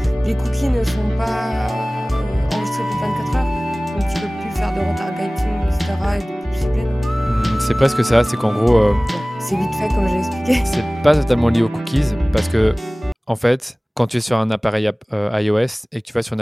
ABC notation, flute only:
X:1
M:4/4
L:1/16
Q:"Swing 16ths" 1/4=73
K:Em
V:1 name="Flute"
z6 f2 a2 d'2 b4 | a3 g3 f8 z2 | z2 e'6 d'2 b4 a2- | a2 g6 z8 |]